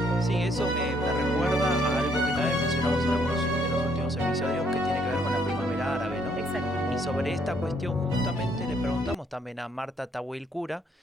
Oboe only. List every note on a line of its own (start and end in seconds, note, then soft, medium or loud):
0.00 0.33 A#4 medium
0.56 0.98 B4 medium
1.01 1.44 B4 loud
1.45 2.13 D5 loud
2.13 2.24 F#5 loud
2.38 2.85 C#5 loud
2.84 3.30 B4 loud
3.28 3.97 C#5 medium
4.19 4.41 F#4 loud
4.43 4.66 E4 medium
4.66 5.12 F#4 medium
5.13 5.51 B4 medium
5.49 5.61 G4 medium
5.61 6.13 E4 medium
6.11 7.62 F#4 medium